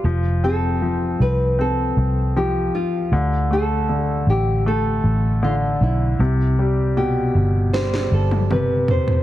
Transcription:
<<
  \new Staff \with { instrumentName = "Nylon-string guitar" } { \time 4/4 \key c \major \tempo 4 = 78 f'8 a'4 b'8 a'4 g'8 f'8~ | f'8 a'4 g'8 a'4 f'8 e'8~ | e'8 r8 g'4 c''8 a'8 b'8 c''8 | }
  \new Staff \with { instrumentName = "Grand piano" } { \clef bass \time 4/4 \key c \major f8 c'8 f4 c'4 f4 | d8 a8 d4 a4 d4 | c8 g8 b,4 g4 c4 | }
  \new Staff \with { instrumentName = "Fingered electric bass" } { \clef bass \time 4/4 \key c \major f,,4. c,4 c,4 r8 | d,4. a,,4 a,,4 b,,8 | c,4. g,,4 g,,4 r8 | }
  \new DrumStaff \with { instrumentName = "Drums" } \drummode { \time 4/4 r4 r4 r4 r4 | r4 r4 r4 r4 | r4 r4 sn16 sn8 tommh16 toml8 tomfh16 tomfh16 | }
>>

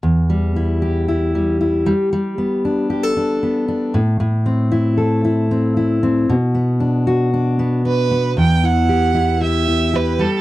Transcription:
<<
  \new Staff \with { instrumentName = "Violin" } { \time 4/4 \key e \minor \tempo 4 = 115 r1 | r1 | r1 | r2. b'4 |
g''8 fis''4. e''4 b'8 a'8 | }
  \new Staff \with { instrumentName = "Steel-string acoustic guitar" } { \time 4/4 \key e \minor e,8 g8 e'8 g'8 e'8 g8 e'8 g8 | g8 b8 d'8 g'16 a'16 d'8 b8 d'8 a,8 | a,8 c'8 e'8 a'8 e'8 c'8 e'8 c'8 | b,8 b8 d'8 fis'8 d'8 b8 d'8 b8 |
e,8 e'8 g'8 e'8 g'8 e'8 g'8 g8 | }
>>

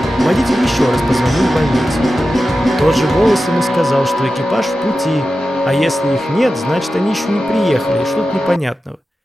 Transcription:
<<
  \new Staff \with { instrumentName = "Distorted electric guitar" } { \clef bass \time 4/4 \key ces \lydian \tempo 4 = 196 <bes, f bes>8 <bes, f bes>8 <bes, f bes>8 <bes, f bes>8 <bes, f bes>8 <bes, f bes>8 <bes, f bes>8 <bes, f bes>8 | <ees, bes, ees>8 <ees, bes, ees>8 <ees, bes, ees>8 <ees, bes, ees>8 <ees, bes, ees>8 <ees, bes, ees>8 <ees, bes, ees>8 <b, fis b>8 | <b, fis b>8 <b, fis b>8 <b, fis b>8 <b, fis b>8 <b, fis b>8 <b, fis b>8 <b, fis b>8 <b, fis b>8 | r1 |
r1 | r1 | r1 | }
  \new Staff \with { instrumentName = "Overdriven electric guitar" } { \clef bass \time 4/4 \key ces \lydian <bes, f bes>8 <bes, f bes>8 <bes, f bes>8 <bes, f bes>8 <bes, f bes>8 <bes, f bes>8 <bes, f bes>8 <bes, f bes>8 | <ees, bes, ees>8 <ees, bes, ees>8 <ees, bes, ees>8 <ees, bes, ees>8 <ees, bes, ees>8 <ees, bes, ees>8 <ees, bes, ees>8 <b, fis b>8 | <b, fis b>8 <b, fis b>8 <b, fis b>8 <b, fis b>8 <b, fis b>8 <b, fis b>8 <b, fis b>8 <b, fis b>8 | <b, fis b>4 <b, fis b>8 <b, fis b>8 <b, fis b>4 <b, fis b>8 <b, fis b>8 |
<ges, des ges>4 <ges, des ges>8 <ges, des ges>8 <ges, des ges>4 <ges, des ges>8 <ges, des ges>8 | <ees, bes, ees>4 <ees, bes, ees>8 <ees, bes, ees>8 <ees, bes, ees>4 <ees, bes, ees>8 <ees, bes, ees>8 | <ges, des ges>4 <ges, des ges>8 <ges, des ges>8 <ges, des ges>4 <ges, des ges>8 <ges, des ges>8 | }
  \new Staff \with { instrumentName = "Picked electric bass" } { \clef bass \time 4/4 \key ces \lydian bes,,8 bes,,8 bes,,8 bes,,8 bes,,8 bes,,8 des,4 | ees,,8 ees,,8 ees,,8 ees,,8 bes,,4 bes,,8 b,,8 | b,,8 b,,8 b,,8 b,,8 b,,8 b,,8 r4 | r1 |
r1 | r1 | r1 | }
  \new DrumStaff \with { instrumentName = "Drums" } \drummode { \time 4/4 <bd cymr>8 sn8 <bd cymr>8 sn8 <bd cymr>8 sn8 <bd cymr>8 sn8 | <cymc bd>8 sn8 <bd cymr>8 sn8 <bd cymr>8 sn8 <bd cymr>8 sn8 | <bd cymr>8 sn8 <bd cymr>8 sn8 <bd cymr>8 sn8 r4 | r4 r4 r4 r4 |
r4 r4 r4 r4 | r4 r4 r4 r4 | r4 r4 r4 r4 | }
>>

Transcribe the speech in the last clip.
водитель еще раз позвонил в больницу. Тот же голос ему сказал, что экипаж в пути, а если их нет, значит они еще не приехали, что-то непонятного.